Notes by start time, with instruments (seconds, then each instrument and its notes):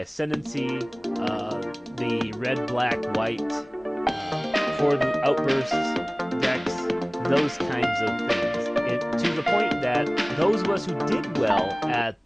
0.34 synth pluck A#2, analog polysynth A#2, kick, closed hi-hat
0.45 synth pluck A#3, closed hi-hat
0.57 analog polysynth A#3 D4 F4 A#4, closed hi-hat
0.69 synth pluck F4, closed hi-hat
0.80 analog polysynth F2, synth pluck F4, closed hi-hat
0.92 synth pluck A#3, closed hi-hat
1.04 analog polysynth A#3 D4 F4 G4, synth pluck F4, closed hi-hat
1.16 analog polysynth A#3 D4 F4 A#4, synth pluck F4, closed hi-hat
1.27 synth pluck A#2, analog polysynth A#2, kick, closed hi-hat
1.39 synth pluck A#3, closed hi-hat
1.51 synth pluck D3, analog polysynth A#3 D4 F4 A#4, closed hi-hat
1.62 synth pluck F4, closed hi-hat
1.74 analog polysynth F2, closed hi-hat
1.86 synth pluck A#3, closed hi-hat
1.98 analog polysynth A#3 D4 F4 A#4, synth pluck F4, closed hi-hat
2.09 synth pluck A#3, analog polysynth A#3 D4 F4 A#4, closed hi-hat
2.21 analog polysynth D2, synth pluck D3, kick, closed hi-hat
2.33 synth pluck F#4, closed hi-hat
2.45 analog polysynth A3 D4 F#4 A4, closed hi-hat
2.56 synth pluck D5, closed hi-hat
2.68 analog polysynth A2, synth pluck D5, closed hi-hat
2.80 synth pluck F#4, closed hi-hat
2.91 analog polysynth A3 D4 F#4 A4, synth pluck D5, kick, closed hi-hat
3.03 analog polysynth A3 D4 F#4 A4, synth pluck D5, closed hi-hat
3.15 analog polysynth D2, synth pluck D3, kick, closed hi-hat
3.26 synth pluck F#4, closed hi-hat
3.38 analog polysynth A3 D4 F#4 A4, synth pluck A3, closed hi-hat
3.50 synth pluck D5, closed hi-hat
3.62 analog polysynth A2
3.74 synth pluck F#4
3.85 analog polysynth A3 D4 F#4 A4, synth pluck D5
3.97 analog polysynth A3 D4 F#4 A4, synth pluck F#4
4.07 fm bass D#2, synth pluck D#3, grand piano G5, kick, closed hi-hat, crash
4.20 synth pluck D#3, closed hi-hat
4.32 fm bass D#3, synth pluck D#3, analog polysynth A#3 D#4 G4 A#4, closed hi-hat
4.43 analog polysynth A#3 D#4 G4 C5, synth pluck A#3, closed hi-hat
4.54 synth pluck G4, grand piano D#5, snare, clap, closed hi-hat
4.67 fm bass D#2, synth pluck D#5, closed hi-hat
4.79 fm bass D#2, analog polysynth A#3 D#4 G4 A#4, synth pluck G4, closed hi-hat
4.91 analog polysynth A#3 D#4 G4 A#4, synth pluck D#5, closed hi-hat
5.01 synth pluck D#3, grand piano D#5, kick, closed hi-hat
5.14 fm bass D#2, synth pluck D#3, closed hi-hat
5.26 synth pluck D#3, analog polysynth A#3 D#4 G4 A#4, closed hi-hat
5.37 fm bass D#3, analog polysynth A#3 D#4 G4 A#4, synth pluck A#3, closed hi-hat
5.49 fm bass D#2, synth pluck G4, snare, clap, closed hi-hat
5.61 synth pluck D#5, closed hi-hat
5.71 fm bass D#2, analog polysynth A#3 D#4 G4 A#4, synth pluck G4, grand piano F5, open hi-hat
5.84 analog polysynth A#3 D#4 G4 A#4, synth pluck A#3, closed hi-hat
5.96 fm bass F2, synth pluck F3, kick, closed hi-hat
6.08 synth pluck F3, closed hi-hat
6.19 fm bass F3, synth pluck F3, analog polysynth A3 C4 F4 A4, closed hi-hat
6.31 analog polysynth A3 C4 F4 A4, synth pluck C4, closed hi-hat
6.43 synth pluck A4, snare, clap, closed hi-hat
6.55 fm bass F2, synth pluck F5, closed hi-hat
6.66 fm bass F2, analog polysynth A3 C4 F4 A4, synth pluck A4, kick, closed hi-hat
6.78 analog polysynth A3 C4 F4 A4, synth pluck F5, closed hi-hat
6.90 synth pluck F3, kick, closed hi-hat
7.01 fm bass F2, synth pluck F3, closed hi-hat
7.13 synth pluck F3, analog polysynth A3 C4 F4 A4, closed hi-hat
7.25 fm bass F3, analog polysynth A3 C4 F4 A4, synth pluck C4, closed hi-hat
7.37 fm bass F2, synth pluck A4, snare, clap, closed hi-hat
7.49 synth pluck F5, closed hi-hat
7.60 fm bass F2, analog polysynth A3 C4 F4 A4, synth pluck A4, kick, open hi-hat
7.72 analog polysynth A3 C4 F4 A4, synth pluck C4, closed hi-hat
7.83 fm bass A#1, synth pluck D3, grand piano F5, kick, closed hi-hat
7.96 synth pluck D3, closed hi-hat
8.07 fm bass A#2, synth pluck D3, analog polysynth A#3 D4 F4 A#4, closed hi-hat
8.19 analog polysynth A#3 D4 F4 A#4, synth pluck A#3, closed hi-hat
8.29 synth pluck F4, grand piano D5, snare, clap, closed hi-hat
8.42 fm bass A#1, synth pluck D5, closed hi-hat
8.54 fm bass A#1, analog polysynth A#3 D4 F4 A#4, synth pluck F4, closed hi-hat
8.66 analog polysynth A#3 D4 F4 A#4, synth pluck D5, closed hi-hat
8.76 synth pluck D3, grand piano D5, kick, closed hi-hat
8.89 fm bass A#1, synth pluck D3, closed hi-hat
9.01 synth pluck D3, analog polysynth A#3 D4 F4 A#4, closed hi-hat
9.13 fm bass A#2, synth pluck A#3, analog polysynth A#3 D4 F4 A#4, closed hi-hat
9.24 fm bass A#1, synth pluck F4, snare, clap, closed hi-hat
9.36 synth pluck D5, closed hi-hat
9.46 fm bass A#1, analog polysynth A#3 D4 F4 A#4, synth pluck F4, grand piano F5, open hi-hat
9.59 synth pluck A#3, analog polysynth A#3 D4 F4 A#4, closed hi-hat
9.71 fm bass D2, synth pluck D3, kick, closed hi-hat
9.83 synth pluck D3, closed hi-hat
9.95 synth pluck D3, fm bass D3, analog polysynth A3 D4 F4 A4, closed hi-hat
10.06 synth pluck A3, analog polysynth A3 D4 F4 A4, closed hi-hat
10.18 synth pluck F4, snare, clap, closed hi-hat
10.30 fm bass D2, synth pluck D5, closed hi-hat
10.41 fm bass D2, analog polysynth A3 D4 F4 A4, synth pluck F4, kick, closed hi-hat
10.53 analog polysynth A3 D4 F4 A4, synth pluck D5, closed hi-hat
10.65 synth pluck D3, kick, closed hi-hat
10.77 fm bass D2, synth pluck D3, closed hi-hat
10.88 synth pluck D3, analog polysynth A3 D4 F4 A4, closed hi-hat
11.00 fm bass D3, analog polysynth A3 D4 F4 A4, synth pluck A3, closed hi-hat
11.12 fm bass D2, synth pluck F4, closed hi-hat, high tom
11.24 synth pluck D5, closed hi-hat, mid tom
11.35 fm bass D2, analog polysynth A3 D4 F4 A4, synth pluck F4, mid tom, open hi-hat
11.47 analog polysynth A3 D4 F4 C5, synth pluck A3, grand piano A5, closed hi-hat, floor tom
11.57 fm bass D#2, synth pluck D#3, grand piano G5, kick, closed hi-hat
11.70 synth pluck D#3, closed hi-hat
11.82 synth pluck D#3, fm bass D#3, analog polysynth A#3 D#4 G4 A#4, closed hi-hat
11.94 synth pluck A#3, analog polysynth A#3 D#4 G4 A#4, closed hi-hat